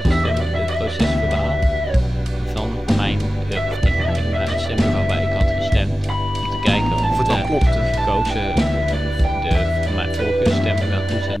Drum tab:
RD |xxxxxxxxxxxx|xxxxxxxxxxxx|xxxxxxxxxxxx|
SD |---o-----o--|--oo-----o-o|--oo-----o-o|
BD |o----oo-----|o----oo-----|o----oo-----|